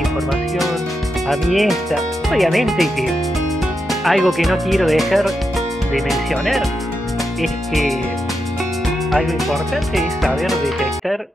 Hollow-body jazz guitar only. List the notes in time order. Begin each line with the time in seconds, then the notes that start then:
0.06 D#4
0.32 F4
0.61 F#4
1.16 F#4
1.70 A#4
1.97 A#4
2.24 G#4
2.40 F#4
2.68 G#4
3.08 F4
3.36 D#4
3.63 F#4
3.92 G#4
4.18 C5
4.46 C#5
5.01 C#5
5.56 A#4
6.12 G#4
6.55 G#4
8.60 F#4
8.87 F#4
9.27 F4
9.41 G#4
9.97 G#4
10.52 A#4
10.79 G#4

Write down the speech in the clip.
información, a mí esta, obviamente que algo que no quiero dejar de mencionar es que algo importante es saber detectar